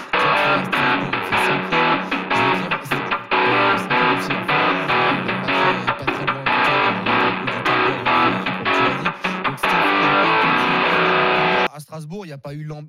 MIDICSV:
0, 0, Header, 1, 3, 480
1, 0, Start_track
1, 0, Key_signature, 2, "minor"
1, 0, Tempo, 395778
1, 1609, Time_signature, 4, 2, 24, 8
1, 14150, End_track
2, 0, Start_track
2, 0, Title_t, "Distorted electric guitar"
2, 0, Program_c, 0, 30
2, 165, Note_on_c, 0, 35, 86
2, 165, Note_on_c, 0, 42, 86
2, 173, Note_on_c, 0, 47, 98
2, 398, Note_off_c, 0, 35, 0
2, 398, Note_off_c, 0, 42, 0
2, 402, Note_off_c, 0, 47, 0
2, 405, Note_on_c, 0, 43, 87
2, 411, Note_on_c, 0, 50, 85
2, 416, Note_on_c, 0, 55, 103
2, 638, Note_off_c, 0, 43, 0
2, 641, Note_off_c, 0, 50, 0
2, 644, Note_off_c, 0, 55, 0
2, 646, Note_on_c, 0, 35, 64
2, 651, Note_on_c, 0, 42, 67
2, 838, Note_off_c, 0, 35, 0
2, 841, Note_off_c, 0, 42, 0
2, 880, Note_on_c, 0, 35, 86
2, 884, Note_on_c, 0, 42, 92
2, 895, Note_on_c, 0, 47, 100
2, 1099, Note_off_c, 0, 35, 0
2, 1108, Note_off_c, 0, 42, 0
2, 1113, Note_on_c, 0, 35, 63
2, 1122, Note_on_c, 0, 42, 70
2, 1124, Note_off_c, 0, 47, 0
2, 1313, Note_off_c, 0, 35, 0
2, 1317, Note_off_c, 0, 42, 0
2, 1370, Note_on_c, 0, 35, 67
2, 1382, Note_on_c, 0, 42, 68
2, 1562, Note_off_c, 0, 35, 0
2, 1568, Note_off_c, 0, 42, 0
2, 1607, Note_on_c, 0, 35, 84
2, 1612, Note_on_c, 0, 42, 94
2, 1616, Note_on_c, 0, 47, 102
2, 1822, Note_off_c, 0, 35, 0
2, 1832, Note_off_c, 0, 42, 0
2, 1837, Note_on_c, 0, 35, 57
2, 1846, Note_off_c, 0, 47, 0
2, 1847, Note_on_c, 0, 42, 69
2, 2036, Note_off_c, 0, 35, 0
2, 2041, Note_off_c, 0, 42, 0
2, 2089, Note_on_c, 0, 40, 82
2, 2095, Note_on_c, 0, 47, 93
2, 2103, Note_on_c, 0, 52, 86
2, 2323, Note_off_c, 0, 40, 0
2, 2326, Note_off_c, 0, 47, 0
2, 2327, Note_on_c, 0, 35, 69
2, 2330, Note_off_c, 0, 52, 0
2, 2339, Note_on_c, 0, 42, 74
2, 2522, Note_off_c, 0, 35, 0
2, 2528, Note_off_c, 0, 42, 0
2, 2569, Note_on_c, 0, 35, 58
2, 2572, Note_on_c, 0, 42, 75
2, 2763, Note_off_c, 0, 35, 0
2, 2765, Note_off_c, 0, 42, 0
2, 2800, Note_on_c, 0, 42, 83
2, 2809, Note_on_c, 0, 54, 92
2, 2810, Note_on_c, 0, 49, 96
2, 3037, Note_off_c, 0, 42, 0
2, 3044, Note_off_c, 0, 54, 0
2, 3045, Note_off_c, 0, 49, 0
2, 3051, Note_on_c, 0, 42, 69
2, 3052, Note_on_c, 0, 35, 61
2, 3245, Note_off_c, 0, 42, 0
2, 3246, Note_off_c, 0, 35, 0
2, 3533, Note_on_c, 0, 35, 60
2, 3544, Note_on_c, 0, 42, 72
2, 3727, Note_off_c, 0, 35, 0
2, 3732, Note_off_c, 0, 42, 0
2, 4023, Note_on_c, 0, 35, 89
2, 4026, Note_on_c, 0, 42, 83
2, 4036, Note_on_c, 0, 47, 97
2, 4253, Note_off_c, 0, 35, 0
2, 4254, Note_off_c, 0, 42, 0
2, 4259, Note_off_c, 0, 47, 0
2, 4263, Note_on_c, 0, 43, 87
2, 4268, Note_on_c, 0, 50, 83
2, 4273, Note_on_c, 0, 55, 97
2, 4490, Note_off_c, 0, 43, 0
2, 4494, Note_off_c, 0, 50, 0
2, 4495, Note_on_c, 0, 35, 63
2, 4498, Note_off_c, 0, 55, 0
2, 4498, Note_on_c, 0, 42, 72
2, 4688, Note_off_c, 0, 35, 0
2, 4690, Note_off_c, 0, 42, 0
2, 4741, Note_on_c, 0, 35, 84
2, 4746, Note_on_c, 0, 42, 88
2, 4752, Note_on_c, 0, 47, 89
2, 4962, Note_off_c, 0, 35, 0
2, 4972, Note_off_c, 0, 42, 0
2, 4976, Note_on_c, 0, 35, 57
2, 4978, Note_off_c, 0, 47, 0
2, 4987, Note_on_c, 0, 42, 71
2, 5169, Note_off_c, 0, 35, 0
2, 5175, Note_off_c, 0, 42, 0
2, 5222, Note_on_c, 0, 35, 62
2, 5224, Note_on_c, 0, 42, 72
2, 5412, Note_off_c, 0, 35, 0
2, 5413, Note_off_c, 0, 42, 0
2, 5446, Note_on_c, 0, 35, 87
2, 5460, Note_on_c, 0, 42, 101
2, 5460, Note_on_c, 0, 47, 103
2, 5685, Note_off_c, 0, 35, 0
2, 5687, Note_off_c, 0, 42, 0
2, 5692, Note_off_c, 0, 47, 0
2, 5697, Note_on_c, 0, 35, 60
2, 5701, Note_on_c, 0, 42, 73
2, 5890, Note_off_c, 0, 35, 0
2, 5892, Note_off_c, 0, 42, 0
2, 5930, Note_on_c, 0, 40, 88
2, 5938, Note_on_c, 0, 47, 88
2, 5946, Note_on_c, 0, 52, 84
2, 6167, Note_off_c, 0, 40, 0
2, 6171, Note_off_c, 0, 47, 0
2, 6175, Note_off_c, 0, 52, 0
2, 6186, Note_on_c, 0, 35, 59
2, 6188, Note_on_c, 0, 42, 69
2, 6374, Note_off_c, 0, 35, 0
2, 6375, Note_off_c, 0, 42, 0
2, 6406, Note_on_c, 0, 35, 67
2, 6411, Note_on_c, 0, 42, 64
2, 6604, Note_off_c, 0, 35, 0
2, 6607, Note_off_c, 0, 42, 0
2, 6645, Note_on_c, 0, 42, 84
2, 6655, Note_on_c, 0, 49, 90
2, 6661, Note_on_c, 0, 54, 86
2, 6879, Note_off_c, 0, 42, 0
2, 6886, Note_on_c, 0, 35, 60
2, 6889, Note_off_c, 0, 49, 0
2, 6893, Note_off_c, 0, 54, 0
2, 6894, Note_on_c, 0, 42, 72
2, 7084, Note_off_c, 0, 35, 0
2, 7088, Note_off_c, 0, 42, 0
2, 7373, Note_on_c, 0, 35, 61
2, 7377, Note_on_c, 0, 42, 64
2, 7568, Note_off_c, 0, 35, 0
2, 7569, Note_off_c, 0, 42, 0
2, 7841, Note_on_c, 0, 35, 75
2, 7851, Note_on_c, 0, 42, 93
2, 7855, Note_on_c, 0, 47, 89
2, 8074, Note_off_c, 0, 35, 0
2, 8079, Note_on_c, 0, 43, 84
2, 8082, Note_off_c, 0, 42, 0
2, 8087, Note_on_c, 0, 50, 96
2, 8089, Note_off_c, 0, 47, 0
2, 8094, Note_on_c, 0, 55, 98
2, 8321, Note_off_c, 0, 43, 0
2, 8325, Note_off_c, 0, 50, 0
2, 8328, Note_off_c, 0, 55, 0
2, 8332, Note_on_c, 0, 42, 69
2, 8334, Note_on_c, 0, 35, 62
2, 8526, Note_off_c, 0, 42, 0
2, 8527, Note_off_c, 0, 35, 0
2, 8564, Note_on_c, 0, 35, 94
2, 8576, Note_on_c, 0, 42, 92
2, 8580, Note_on_c, 0, 47, 94
2, 8803, Note_off_c, 0, 35, 0
2, 8809, Note_off_c, 0, 42, 0
2, 8811, Note_off_c, 0, 47, 0
2, 8821, Note_on_c, 0, 35, 64
2, 8826, Note_on_c, 0, 42, 76
2, 9010, Note_off_c, 0, 35, 0
2, 9013, Note_off_c, 0, 42, 0
2, 9064, Note_on_c, 0, 35, 62
2, 9072, Note_on_c, 0, 42, 74
2, 9252, Note_off_c, 0, 35, 0
2, 9256, Note_off_c, 0, 42, 0
2, 9285, Note_on_c, 0, 35, 97
2, 9292, Note_on_c, 0, 42, 103
2, 9299, Note_on_c, 0, 47, 93
2, 9516, Note_off_c, 0, 42, 0
2, 9519, Note_off_c, 0, 35, 0
2, 9530, Note_off_c, 0, 47, 0
2, 9531, Note_on_c, 0, 42, 69
2, 9534, Note_on_c, 0, 35, 59
2, 9724, Note_off_c, 0, 42, 0
2, 9726, Note_off_c, 0, 35, 0
2, 9774, Note_on_c, 0, 40, 81
2, 9778, Note_on_c, 0, 47, 92
2, 9785, Note_on_c, 0, 52, 96
2, 10006, Note_off_c, 0, 40, 0
2, 10009, Note_off_c, 0, 47, 0
2, 10012, Note_off_c, 0, 52, 0
2, 10025, Note_on_c, 0, 35, 60
2, 10029, Note_on_c, 0, 42, 68
2, 10211, Note_off_c, 0, 35, 0
2, 10213, Note_off_c, 0, 42, 0
2, 10260, Note_on_c, 0, 35, 62
2, 10267, Note_on_c, 0, 42, 72
2, 10449, Note_off_c, 0, 35, 0
2, 10452, Note_off_c, 0, 42, 0
2, 10496, Note_on_c, 0, 42, 85
2, 10503, Note_on_c, 0, 49, 102
2, 10505, Note_on_c, 0, 54, 96
2, 10727, Note_off_c, 0, 42, 0
2, 10730, Note_off_c, 0, 49, 0
2, 10731, Note_off_c, 0, 54, 0
2, 10743, Note_on_c, 0, 35, 63
2, 10748, Note_on_c, 0, 42, 71
2, 10929, Note_off_c, 0, 35, 0
2, 10932, Note_off_c, 0, 42, 0
2, 11212, Note_on_c, 0, 35, 65
2, 11219, Note_on_c, 0, 42, 75
2, 11403, Note_off_c, 0, 35, 0
2, 11407, Note_off_c, 0, 42, 0
2, 11687, Note_on_c, 0, 35, 75
2, 11695, Note_on_c, 0, 42, 89
2, 11705, Note_on_c, 0, 47, 90
2, 11916, Note_off_c, 0, 35, 0
2, 11920, Note_on_c, 0, 43, 87
2, 11923, Note_off_c, 0, 42, 0
2, 11928, Note_on_c, 0, 50, 89
2, 11930, Note_off_c, 0, 47, 0
2, 11939, Note_on_c, 0, 55, 94
2, 12154, Note_off_c, 0, 43, 0
2, 12158, Note_off_c, 0, 50, 0
2, 12166, Note_off_c, 0, 55, 0
2, 12168, Note_on_c, 0, 43, 85
2, 12172, Note_on_c, 0, 50, 94
2, 12180, Note_on_c, 0, 55, 106
2, 12400, Note_off_c, 0, 43, 0
2, 12402, Note_off_c, 0, 50, 0
2, 12406, Note_off_c, 0, 55, 0
2, 12414, Note_on_c, 0, 45, 85
2, 12417, Note_on_c, 0, 52, 93
2, 12426, Note_on_c, 0, 57, 96
2, 12640, Note_off_c, 0, 45, 0
2, 12644, Note_off_c, 0, 52, 0
2, 12645, Note_on_c, 0, 35, 96
2, 12649, Note_off_c, 0, 57, 0
2, 12650, Note_on_c, 0, 42, 104
2, 12659, Note_on_c, 0, 47, 104
2, 13100, Note_off_c, 0, 35, 0
2, 13115, Note_on_c, 0, 35, 101
2, 13119, Note_off_c, 0, 42, 0
2, 13124, Note_off_c, 0, 47, 0
2, 13132, Note_on_c, 0, 42, 92
2, 13155, Note_on_c, 0, 47, 102
2, 14150, Note_off_c, 0, 35, 0
2, 14150, Note_off_c, 0, 42, 0
2, 14150, Note_off_c, 0, 47, 0
2, 14150, End_track
3, 0, Start_track
3, 0, Title_t, "Muted distorted electric guitar strokes"
3, 3291, Note_on_c, 9, 29, 56
3, 3413, Note_off_c, 9, 29, 0
3, 3773, Note_on_c, 9, 29, 57
3, 3894, Note_off_c, 9, 29, 0
3, 7134, Note_on_c, 9, 29, 58
3, 7255, Note_off_c, 9, 29, 0
3, 7612, Note_on_c, 9, 29, 60
3, 7733, Note_off_c, 9, 29, 0
3, 10981, Note_on_c, 9, 29, 54
3, 11102, Note_off_c, 9, 29, 0
3, 11457, Note_on_c, 9, 29, 57
3, 11578, Note_off_c, 9, 29, 0
3, 14150, End_track
0, 0, End_of_file